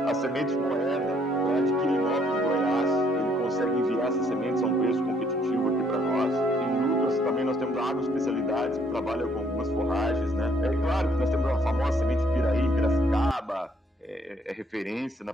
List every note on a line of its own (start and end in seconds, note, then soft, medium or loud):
0.00 1.55 G#4 medium
0.07 3.82 C#4 medium
0.17 8.77 F#4 medium
0.81 3.80 A#4 medium
1.75 3.81 D#5 medium
3.80 7.56 C4 medium
5.46 10.26 G#4 medium
5.46 7.56 E5 medium
7.57 13.31 C#2 medium
7.57 13.31 C#4 medium
7.87 13.31 D#5 medium
8.04 13.31 E4 medium
8.95 13.31 B4 medium